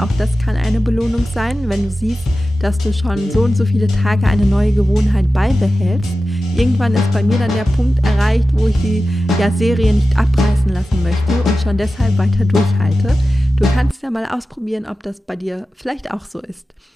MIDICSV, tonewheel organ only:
0, 0, Header, 1, 2, 480
1, 0, Start_track
1, 0, Tempo, 541028
1, 83, Time_signature, 4, 2, 24, 8
1, 12339, End_track
2, 0, Start_track
2, 0, Title_t, "Tonewheel organ"
2, 0, Program_c, 0, 16
2, 84, Note_on_c, 0, 34, 73
2, 859, Note_off_c, 0, 34, 0
2, 902, Note_on_c, 0, 34, 37
2, 974, Note_off_c, 0, 34, 0
2, 1047, Note_on_c, 0, 29, 88
2, 1968, Note_off_c, 0, 29, 0
2, 2006, Note_on_c, 0, 38, 74
2, 2779, Note_off_c, 0, 38, 0
2, 2800, Note_on_c, 0, 50, 65
2, 2944, Note_off_c, 0, 50, 0
2, 2963, Note_on_c, 0, 43, 84
2, 3886, Note_off_c, 0, 43, 0
2, 3924, Note_on_c, 0, 36, 77
2, 4846, Note_off_c, 0, 36, 0
2, 4877, Note_on_c, 0, 43, 86
2, 5325, Note_off_c, 0, 43, 0
2, 5353, Note_on_c, 0, 41, 65
2, 5802, Note_off_c, 0, 41, 0
2, 5840, Note_on_c, 0, 43, 80
2, 6615, Note_off_c, 0, 43, 0
2, 6650, Note_on_c, 0, 43, 40
2, 6725, Note_off_c, 0, 43, 0
2, 6801, Note_on_c, 0, 36, 84
2, 7725, Note_off_c, 0, 36, 0
2, 7762, Note_on_c, 0, 41, 80
2, 8685, Note_off_c, 0, 41, 0
2, 8722, Note_on_c, 0, 36, 87
2, 9497, Note_off_c, 0, 36, 0
2, 9519, Note_on_c, 0, 36, 35
2, 9596, Note_off_c, 0, 36, 0
2, 9679, Note_on_c, 0, 38, 82
2, 10455, Note_off_c, 0, 38, 0
2, 10488, Note_on_c, 0, 38, 43
2, 10563, Note_off_c, 0, 38, 0
2, 10646, Note_on_c, 0, 43, 93
2, 11568, Note_off_c, 0, 43, 0
2, 11612, Note_on_c, 0, 36, 75
2, 12339, Note_off_c, 0, 36, 0
2, 12339, End_track
0, 0, End_of_file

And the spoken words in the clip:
Auch das kann eine Belohnung sein, wenn du siehst, dass du schon so und so viele Tage eine neue Gewohnheit beibehältst. Irgendwann ist bei mir dann der Punkt erreicht, wo ich die ja, Serie nicht abreißen lassen möchte und schon deshalb weiter durchhalte. Du kannst ja mal ausprobieren, ob das bei dir vielleicht auch so ist.